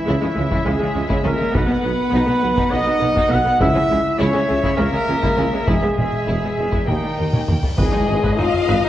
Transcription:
Already playing: timpani C#3, french horn section E3, trumpet section E4, violin section E5
0.06 double bass section C#2, tuba C#2, cello section C#3, viola section G#3, violin section E4
0.21 cello section C#3, viola section G#3, violin section C#4
0.36 double bass section C#2, tuba C#2, cello section C#3, viola section G#3, violin section G#3
0.51 cello section C#3, viola section G#3, violin section E4, taiko
0.65 double bass section C#2, tuba C#2, cello section C#3, viola section G#3, french horn section G#3, violin section C#4, trumpet section G#4
0.79 cello section C#3, viola section G#3, violin section G#3
0.94 double bass section C#2, tuba C#2, cello section C#3, viola section G#3, violin section C#4
1.08 cello section C#3, viola section G#3, violin section E4, taiko
1.23 double bass section C#2, tuba C#2, cello section C#3, viola section G#3, french horn section A#3, violin section C#4, trumpet section A#4
1.37 cello section C#3, viola section G#3
1.42 violin section G#3
1.51 tuba B1, double bass section B1, viola section B3, violin section D#4 F#5, trumpet section B4, taiko
1.55 cello section B2, french horn section B3
1.67 cello section B2, viola section B3, violin section B3
1.82 double bass section B1, tuba B1, cello section B2, viola section B3, violin section B3
2.11 double bass section B1, tuba B1, cello section B2, viola section B3, violin section D#4
2.25 cello section B2, viola section B3, violin section B3
2.41 double bass section B1, tuba B1, cello section B2, viola section B3, violin section B3
2.55 cello section B2, viola section B3, violin section D#4, taiko
2.70 tuba B1, double bass section B1, cello section B2, viola section B3, violin section B3, trumpet section D#5
2.75 french horn section D#4
2.84 cello section B2, viola section B3, violin section B3
2.99 double bass section B1, tuba B1, cello section B2, viola section B3, violin section B3
3.14 cello section B2, viola section B3, violin section D#4, taiko
3.28 double bass section B1, cello section B2, viola section B3, french horn section F#4, trumpet section F#5
3.33 tuba B1, violin section B3
3.44 cello section B2, viola section B3, violin section B3
3.59 double bass section C#2, tuba C#2, cello section C#3, timpani C#3, viola section G#3, french horn section E4, violin section E4 E5, trumpet section E5, taiko
3.74 cello section C#3, viola section G#3, violin section C#4
3.90 tuba C#2, double bass section C#2, cello section C#3, viola section G#3, violin section G#3
4.19 double bass section C#2, tuba C#2, cello section C#3, viola section G#3, french horn section C#4, violin section E4, trumpet section C#5
4.33 cello section C#3, viola section G#3, violin section C#4
4.48 tuba C#2, double bass section C#2, cello section C#3, violin section G#3, viola section G#3
4.63 cello section C#3, viola section G#3, violin section E4, taiko
4.77 tuba C#2, double bass section C#2, cello section C#3, viola section G#3, french horn section A#3, violin section C#4, trumpet section A#4
4.92 cello section C#3, violin section G#3, viola section G#3
5.07 tuba C#2, double bass section C#2, cello section C#3, viola section G#3, violin section C#4
5.22 cello section C#3, viola section G#3, violin section E4, taiko
5.37 tuba C#2, double bass section C#2, cello section C#3, viola section G#3, violin section C#4
5.52 cello section C#3, violin section G#3, viola section G#3
5.66 double bass section E1, tuba E1, cello section E2, french horn section G#3, viola section G#3, violin section E4, trumpet section G#4, taiko, cymbal swell
5.82 cello section E2, viola section G#3, violin section B3
5.97 tuba E1, double bass section E1, cello section E2, violin section G#3, viola section G#3, taiko mid
6.12 taiko mid
6.27 tuba E1, double bass section E1, cello section E2, viola section G#3, violin section E4
6.42 cello section E2, viola section G#3, violin section B3
6.58 double bass section E1, tuba E1, cello section E2, violin section G#3, viola section G#3
6.70 cello section E2, viola section G#3, violin section E4, taiko
6.86 cello section D#2, double bass section D#2, tuba D#2, french horn section D#3, violin section A#3 G5, viola section A#3, trumpet section D#4, taiko mid
7.02 cello section D#2, violin section G3, viola section A#3
7.18 double bass section D#2, cello section D#2, tuba D#2, violin section A#3, viola section A#3
7.32 cello section D#2, viola section A#3, violin section C#4, taiko mid
7.48 cello section D#2, double bass section D#2, tuba D#2, viola section A#3, violin section A#3, taiko low-mid
7.62 cello section D#2, violin section G3, viola section A#3, taiko low
7.77 double bass section G#1, tuba G#1, cello section G#2, french horn section G#3, violin section G#4, viola section B4 D#5, taiko, tam-tam, impact
7.93 cello section G#2, viola section D#4
8.08 double bass section G#1, tuba G#1, cello section G#2, viola section G#4
8.23 cello section G#2, viola section B4, taiko
8.38 double bass section G#1, tuba G#1, cello section G#2, viola section D#4, french horn section F4, violin section F5, taiko low-mid
8.54 taiko low-mid
8.68 tuba G#1, double bass section G#1, cello section G#2, viola section B4, taiko
8.83 cello section G#2, viola section D#4

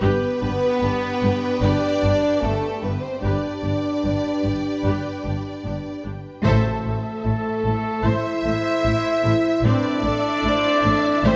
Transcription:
0.01 double bass section G1, cello section G2, french horn section B3, string section D4 G4 B4 G5, viola section G4 B4, violin section B4
0.41 double bass section G1, cello section G2, viola section D4 G4
0.82 double bass section G1, cello section G2, viola section B3 D4
1.22 double bass section G1, cello section G2, viola section D4 G4
1.62 double bass section G1, cello section G2, french horn section D4, viola section G4 B4, violin section D5
2.03 double bass section G1, cello section G2, viola section D4 G4
2.41 double bass section G1, cello section G2, french horn section A3, viola section B3 D4, violin section A4
2.82 double bass section G1, cello section G2, french horn section B3, viola section D4 G4, violin section B4
3.02 french horn section C4, violin section C5
3.21 double bass section G1, cello section G2, french horn section D4, string section D4 G4 G5, viola section G4 B4, violin section D5
3.25 string section B4
3.63 double bass section G1, cello section G2, viola section D4 G4
4.03 double bass section G1, cello section G2, viola section B3 D4
4.44 double bass section G1, cello section G2, viola section D4 G4
4.83 double bass section G1, cello section G2, viola section G4 B4
5.24 double bass section G1, cello section G2, viola section D4 G4
5.63 double bass section G1, cello section G2, viola section B3 D4
6.03 double bass section G1, cello section G2, viola section D4 G4
6.43 double bass section A1, timpani A2, cello section A2, french horn section A3, string section E4 A4 C5 E5, violin section A4, trumpet section A4, viola section C5 E5
6.85 double bass section A1, cello section A2, viola section A4
7.24 double bass section A1, cello section A2, viola section E4
7.63 double bass section A1, cello section A2, viola section A4
8.03 double bass section A1, cello section A2, french horn section E4, viola section C5, flute section C5, violin section E5, trumpet section E5
8.44 double bass section A1, cello section A2, viola section A4
8.84 double bass section A1, cello section A2, viola section E4
9.23 double bass section A1, cello section A2, viola section A4
9.63 double bass section A1, cello section A2, string section C4 E4 A4 E5, viola section C4 E5, french horn section D4, flute section B4, violin section D5, trumpet section D5
10.04 double bass section A1, cello section A2, viola section A4, flute section A4
10.44 double bass section A1, cello section A2, viola section E4
10.48 flute section C5
10.84 double bass section A1, cello section A2, viola section A4, flute section D5
11.24 double bass section A1, cello section A2, french horn section C4, viola section C5, trumpet section C5, violin section C5, flute section E5

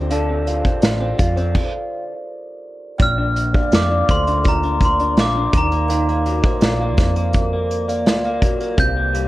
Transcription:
Already playing: picked electric bass D2, clean electric guitar D3 C4
0.10 clean electric guitar D3 A4, kalimba D5 F5, closed hi-hat
0.29 clean electric guitar C4
0.46 clean electric guitar F4, kalimba A#4 D5, closed hi-hat
0.65 clean electric guitar C4, kick, closed hi-hat
0.82 picked electric bass A1, clean electric guitar F4, kalimba A4 D5, snare, closed hi-hat
1.00 clean electric guitar C4
1.19 picked electric bass F2, clean electric guitar F4, kick, closed hi-hat
1.36 clean electric guitar C4, kalimba A4 C5, closed hi-hat
1.55 kick, crash
2.98 picked electric bass A#1, clean electric guitar A#2, kalimba D5 G5, kick, closed hi-hat
3.02 glockenspiel F6
3.18 clean electric guitar D4
3.36 closed hi-hat
3.54 clean electric guitar D4, kalimba D5 F5, kick, closed hi-hat
3.72 picked electric bass F2, clean electric guitar F4, kalimba A#4 D5, glockenspiel D6, snare, closed hi-hat
3.91 clean electric guitar D4
4.08 picked electric bass D2, clean electric guitar A3, kalimba A4 C5, glockenspiel C6, kick, closed hi-hat
4.27 clean electric guitar D4, closed hi-hat
4.44 clean electric guitar A#2, kalimba F4 A#4, kick, closed hi-hat
4.48 glockenspiel A#5
4.63 clean electric guitar D4, closed hi-hat
4.81 kick, closed hi-hat
4.85 glockenspiel C6
4.99 clean electric guitar D4, kalimba A#4 D5, closed hi-hat
5.17 picked electric bass A#1, clean electric guitar F4, glockenspiel D6, snare, closed hi-hat
5.37 clean electric guitar D4
5.53 picked electric bass D#2, clean electric guitar D#3, kick, closed hi-hat
5.57 glockenspiel A#5
5.72 clean electric guitar A#3, closed hi-hat
5.88 clean electric guitar D#3, kalimba A#4 F5, closed hi-hat
6.09 clean electric guitar A#3, closed hi-hat
6.26 clean electric guitar F#3, closed hi-hat
6.43 clean electric guitar A#3, kalimba C5 D#5, kick, closed hi-hat
6.61 picked electric bass A#1, clean electric guitar F4, kalimba A#4 D5, snare, closed hi-hat
6.81 clean electric guitar A#3
6.98 picked electric bass F2, kalimba A4 C5, kick, snare, closed hi-hat
7.16 clean electric guitar A#3, closed hi-hat
7.33 kalimba F#4 A#4, kick, closed hi-hat
7.53 clean electric guitar A#3
7.71 closed hi-hat
7.88 clean electric guitar A#3, kalimba A#4 D5, closed hi-hat
8.06 picked electric bass D2, clean electric guitar F4, snare, closed hi-hat
8.24 clean electric guitar A#3, closed hi-hat
8.42 picked electric bass A#1, clean electric guitar F#3, kick, closed hi-hat
8.60 clean electric guitar A#3, closed hi-hat
8.78 picked electric bass C2, clean electric guitar C3, kalimba C5 F5, glockenspiel G6, kick, closed hi-hat
8.97 clean electric guitar A#3
9.14 clean electric guitar G3, closed hi-hat

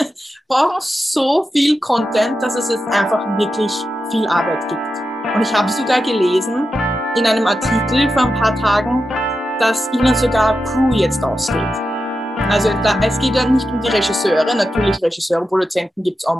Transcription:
1.98 clean electric guitar A#3 D4 E4
2.04 clean electric guitar G4
2.87 clean electric guitar A#3 D4 E4
2.93 clean electric guitar G4
4.36 clean electric guitar A#3 D4 E4
4.41 clean electric guitar G4
5.24 clean electric guitar A#3 D4 E4
5.30 clean electric guitar G4
6.73 fingered electric bass A#1, clean electric guitar C4 D4 F4
6.79 clean electric guitar A4
7.62 fingered electric bass A#1, clean electric guitar C4 D4 F4
7.68 clean electric guitar A4
8.24 fingered electric bass C2
9.10 clean electric guitar C4 D4 F4
9.16 clean electric guitar A4
10.00 fingered electric bass A#1, clean electric guitar C4 D4
10.04 clean electric guitar F4 A4
10.32 fingered electric bass F1
10.92 fingered electric bass D2
11.21 fingered electric bass A#1
11.48 fingered electric bass A#1, clean electric guitar A#3 D4 E4
11.54 clean electric guitar G4
12.37 fingered electric bass A#1, clean electric guitar A#3 D4
12.41 clean electric guitar E4 G4
13.00 fingered electric bass C2
13.86 clean electric guitar A#3 D4 E4
13.92 clean electric guitar G4
14.75 fingered electric bass A#1, clean electric guitar A#3 D4 E4
14.81 clean electric guitar G4

